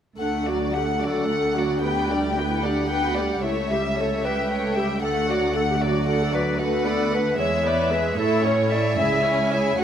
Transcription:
0.18 D2 A3 D4 A4 F#5
0.46 F#3 F#4 D5
0.73 A3 G4 A4 F#5
1.00 F#3 F#4 A4 D5 F#5
1.28 A3 A4 F#5
1.55 F#3 F#4 D5
1.83 B3 G4 B4 G5
2.09 G3 D4 G4 D5
2.36 B3 F#4 B4 G5
2.50 E4
2.63 G3 D4 G4 D5 F#5
2.90 B3 B4 G5
3.04 F#4
3.16 G3 G4 D5
3.43 C#2 A3 E4 A4 C#5 E5
3.70 G3 G4 E5
3.97 A3 A4 C#5
4.24 G3 G4 B4 E5 G5
4.50 A3 A4 C#5
4.76 G3 G4 E5
5.03 D2 A3 A4 F#5
5.28 F#3 F#4 D5
5.54 A3 A4 F#5
5.70 G4
5.81 F#3 F#4 D5
6.08 A3 A4 F#5
6.23 A4
6.33 F#3 F#4 B4 D5
6.60 A3 F#4 A4 B4 F#5
6.86 B3 A4 B4 D5
7.12 A3 A4 B4
7.38 E2 G#3 G#4 C#5 E5
7.65 B3 B4 D5
7.91 G#3 G#4 B4 E5
8.18 A2 E4 A4 C#5 E5
8.44 C#4 E4 C#5
8.71 E4 A4 D5 E5
8.97 C#2 E4 G#4 E5 G#5
9.23 C#4 E4 C#5
9.51 E4 G#4 C#5 E5
9.79 D2 A3 F#4 F#5

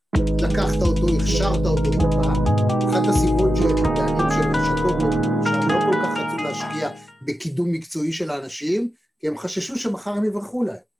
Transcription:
0.13 G#1 B2 D#3 G#3 D#4, closed hi-hat
0.18 B4
0.27 closed hi-hat
0.39 closed hi-hat
0.47 G1 G#3 D#4 G4, closed hi-hat
0.53 B4
0.62 G#4, closed hi-hat
0.73 closed hi-hat
0.85 G#1 B4, closed hi-hat
0.96 closed hi-hat
1.08 closed hi-hat
1.19 closed hi-hat
1.28 G#3 D#4, closed hi-hat
1.34 B4
1.42 closed hi-hat
1.54 closed hi-hat
1.77 A#4, closed hi-hat
1.85 closed hi-hat
1.92 closed hi-hat
1.97 G#1 G#3 D#4 G#4, closed hi-hat
2.03 B4
2.12 closed hi-hat
2.23 B4, closed hi-hat
2.35 closed hi-hat
2.46 G#2 G#4, closed hi-hat
2.58 closed hi-hat
2.69 G4, closed hi-hat
2.81 closed hi-hat
2.93 G#4, closed hi-hat
3.04 closed hi-hat
3.15 G#1, closed hi-hat
3.27 closed hi-hat
3.39 closed hi-hat
3.59 G#3 D#4, closed hi-hat
3.64 B4
3.69 closed hi-hat
3.77 closed hi-hat
3.82 D#1 A#2 D#3 G#3 A#3 D#4, closed hi-hat
3.87 G#4
3.96 closed hi-hat
4.08 closed hi-hat
4.17 D#3 A#3 G4, closed hi-hat
4.22 C#4
4.31 G#4, closed hi-hat
4.42 closed hi-hat
4.54 B4, closed hi-hat
4.65 closed hi-hat
4.77 closed hi-hat
4.89 closed hi-hat
4.97 A#2 D#3, closed hi-hat
5.03 G#4
5.12 closed hi-hat
5.23 closed hi-hat
5.46 A#4, closed hi-hat
5.54 closed hi-hat
5.62 closed hi-hat
5.67 D#3 A#3 G#4, closed hi-hat
5.72 G#4
5.81 closed hi-hat
5.93 B4, closed hi-hat
6.04 closed hi-hat
6.16 A#4, closed hi-hat
6.38 G#4, closed hi-hat
6.50 closed hi-hat
6.61 G#4, clap, closed hi-hat
6.73 closed hi-hat
6.85 closed hi-hat
6.96 closed hi-hat
7.08 A#4
7.28 D#3 A#3
7.34 G#4

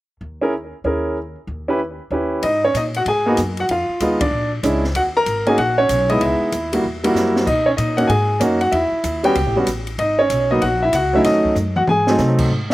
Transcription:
0.21 D#2
0.42 C#4 E4 G#4 A#4
0.84 D#2 C#4 E4 G#4 A#4
1.47 D#2
1.68 C#4 E4 G4 B4
2.11 D#2 C#4 E4 G4 B4
2.43 G#2 D#4 D#5, kick, ride
2.65 C#4 C#5
2.74 A#2 D#4 D#5, kick, hi-hat pedal, ride
2.94 F#4 F#5, ride
3.06 G#2 G#4 G#5, kick, ride
3.26 A#3 B3 D#4 F#4
3.37 F#2, kick, hi-hat pedal, ride
3.57 F#4 F#5, ride
3.69 F2 F4 F5, kick, ride
3.89 muted upright bass stroke
4.00 D#2 G#3 B3 D#4 F4, kick, hi-hat pedal, ride
4.21 D4 D5, kick, ride
4.31 A#1
4.63 C#2 G#3 C#4 D4 E4, kick, hi-hat pedal, ride
4.84 snare
4.95 D#2 F#4 F#5, kick, ride
5.17 A#4 A#5
5.26 G#1, kick, hi-hat pedal, ride
5.46 A#3 C#4 D#4 F#4 G#4 G#5, ride
5.58 A#1 F#4 F#5, kick, ride
5.78 C#4 C#5
5.89 B1, kick, hi-hat pedal, ride
6.09 G#3 B3 D#4 E4 D#5, ride
6.21 C#2 E4 E5, kick, ride
6.40 muted upright bass stroke
6.52 D#2, kick, hi-hat pedal, ride
6.73 G3 A#3 E4 F#4, ride
6.84 E2, kick
7.04 G3 A#3 E4 F#4, ride
7.14 F#2, snare, hi-hat pedal
7.36 snare
7.46 B2 D#4 D#5, kick, crash
7.66 C#4 C#5
7.77 A#2 D#4 D#5, kick, hi-hat pedal, ride
7.97 A#3 C#4 D#4 F#4 F#5, ride
8.07 G#2 G#4 G#5, kick, ride
8.40 F#2 A#3 C#4 D#4 F#4, kick, hi-hat pedal, ride
8.61 F#4 F#5, ride
8.72 E2 E4 E5, kick, ride
8.92 muted upright bass stroke
9.04 D#2, kick, hi-hat pedal, ride
9.23 G3 B3 C#4 F#4 G4 G5, ride
9.35 C#2, kick, ride
9.46 A1
9.56 G1 G3 B3 C#4 F#4
9.66 A1, kick, hi-hat pedal, ride
9.87 ride
9.98 G#1 D#4 D#5, kick, ride
10.19 C#4 C#5
10.30 B1, kick, hi-hat pedal, ride
10.51 F#3 A#3 B3 D#4 D#5
10.62 A#1 F#4 F#5, kick, ride
10.83 E4 E5
10.93 C#2 F#4 F#5, kick, hi-hat pedal, ride
11.13 F#3 A3 C#4 D#4 E4 E5
11.24 D#2 D#4 D#5, kick, snare, ride
11.45 muted upright bass stroke, kick
11.55 F#2, hi-hat pedal, high tom
11.76 F#4 F#5, mid tom
11.87 G#2 G#4 G#5, mid tom
12.07 F#3 A3 C4 D#4, snare
12.18 C3, snare, hi-hat pedal
12.39 kick, crash
12.50 G#2, kick
12.70 snare

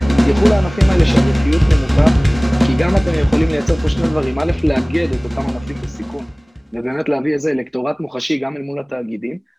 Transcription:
Already playing: C#2
0.01 snare
0.09 snare, ride
0.18 snare, ride
0.27 snare
0.36 snare, ride
0.45 snare, ride
0.55 snare
0.81 C#2, kick, ride
0.90 snare
0.99 kick, ride
1.08 snare
1.16 snare, ride
1.26 snare
1.35 C#2, snare, ride
1.52 ride
1.62 kick
1.70 G#1, kick, ride
1.89 C#2, snare, ride
1.98 kick
2.06 snare, ride
2.15 kick
2.25 C#2, kick, ride
2.34 snare
2.42 snare, ride
2.52 snare
2.60 snare, ride
2.70 snare
2.79 C#2, snare, ride
2.88 snare
2.97 kick, ride
3.06 snare
3.14 snare, ride
3.24 kick
3.32 snare, ride
3.42 kick
3.50 snare, ride
3.59 snare
3.68 C#2, kick, ride
3.78 snare
3.87 kick, ride
3.96 snare
4.04 snare, ride
4.13 snare
4.22 C#2, snare, ride
4.40 E2, ride
4.49 kick
4.59 ride
4.67 kick
4.76 snare, ride
4.94 snare, ride
5.03 snare
5.13 C#2, kick, ride
5.22 snare
5.30 snare, ride
5.39 snare
5.47 snare, ride
5.57 snare
5.66 C#2, snare, ride
5.75 snare
5.83 kick, ride
5.94 snare
6.02 snare, ride
6.06 snare, ride
6.11 snare, ride
6.19 snare, ride
6.28 kick
6.38 snare, ride
6.47 snare
6.55 C#2, kick, ride
6.65 snare
6.73 kick, ride
6.82 snare
6.91 snare, ride
7.00 snare
7.09 C#2, snare, ride
7.27 E2, ride
7.36 kick
7.45 B1, ride
7.55 kick
7.63 snare, ride
7.82 snare, ride
7.91 E2, snare

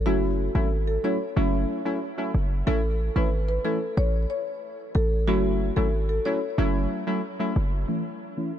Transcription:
0.06 F#1 F#3 A3 C#4 E4 F#4
0.55 G#1 F#3 A3 C#4 E4 A4
0.87 A4
1.04 F#3 A3 C#4 E4 C#5
1.36 F#1 F#3 A3 C#4 E4
1.85 F#3 A3 C#4 E4
2.18 F#3 A3 C#4 E4
2.34 F#1
2.67 A1 E3 A3 C#4 E4 A4
3.16 G#1 E3 A3 C#4 E4 B4
3.49 B4
3.64 E3 A3 C#4 E4 A4
3.97 A1 C#5
4.30 C#5
4.95 A1 A4
5.27 F#1 F#3 A3 C#4 E4 F#4
5.76 G#1 F#3 A3 C#4 E4 A4
6.09 A4
6.25 F#3 A3 C#4 E4 C#5
6.58 F#1 F#3 A3 C#4 E4
7.07 F#3 A3 C#4 E4
7.39 F#3 A3 C#4 E4
7.56 F#1
7.88 E3 A3 C#4 E4
8.37 E3 A3 C#4 E4

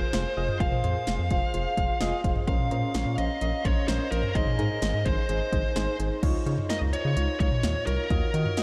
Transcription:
Already playing: F4 G#4 C5
0.13 F1 F4 G#4 C5, snare
0.37 F1 F4 G#4 D#5
0.48 mid tom
0.60 F1 F4 G#4 C5 F5, kick, closed hi-hat
0.72 mid tom
0.84 F2 F4 G#4 C5, closed hi-hat
1.07 F1 F4 G#4 C5, snare, closed hi-hat
1.19 F2
1.31 F1 F4 G#4 C5, kick, closed hi-hat
1.54 F1 F4 G#4 C5, closed hi-hat
1.77 F1 F4 G#4 C5, kick, closed hi-hat
2.01 F1 F4 G#4 D#5, snare, closed hi-hat
2.24 F1 F4 G#4 C5, kick, closed hi-hat
2.36 mid tom
2.48 A#1 C#4 A#4 C5 F5, kick, closed hi-hat
2.59 mid tom
2.71 A#2 C#4 A#4 C5, closed hi-hat
2.94 A#1 C#4 A#4 C#5, snare, closed hi-hat
3.06 A#2
3.18 A#1 C#4 A#4 C5 D#5, closed hi-hat
3.41 A#1 C#4 A#4 D#5, closed hi-hat
3.65 A#1 C#4 A#4 C5 C#5, kick, closed hi-hat
3.88 A#1 C#4 A#4 C5, snare, closed hi-hat
4.12 A#1 C#4 A#4 C5, closed hi-hat
4.23 mid tom
4.35 G#1 D#4 G#4 C5 D#5, kick, closed hi-hat
4.47 mid tom
4.59 G#2 D#4 G#4 A#4, closed hi-hat
4.82 G#1 D#4 G#4 C5, snare, closed hi-hat
4.94 G#2
5.05 G#1 D#4 G#4 C5, kick, closed hi-hat
5.29 G#1 D#4 G#4 C5, closed hi-hat
5.53 G#1 D#4 G#4 C5, kick, closed hi-hat
5.76 G#1 D#4 G#4 C5, snare, closed hi-hat
5.99 G#1 D#4 G#4 C5, closed hi-hat
6.23 C#2 D#4 F4 C#5, kick, closed hi-hat, crash
6.46 C#3 D#4 F4 C#5, closed hi-hat
6.58 mid tom
6.70 D#4 F4 A#4 D#5, snare, closed hi-hat
6.81 C#2
6.93 D#4 F4 C#5, closed hi-hat
7.05 C#3
7.17 C#2 D#4 F4 C#5, closed hi-hat
7.40 C#2 D#4 F4 C#5, kick, closed hi-hat
7.52 mid tom
7.63 D#2 D#4 F4 C#5, snare, closed hi-hat
7.87 C2 D#4 F4 A#4 C#5, closed hi-hat
8.10 D#2 F4 F#4 D#5, kick, closed hi-hat
8.34 D#3 F4 F#4 D#5, closed hi-hat
8.46 mid tom
8.57 F4 F#4 D#5, snare, closed hi-hat

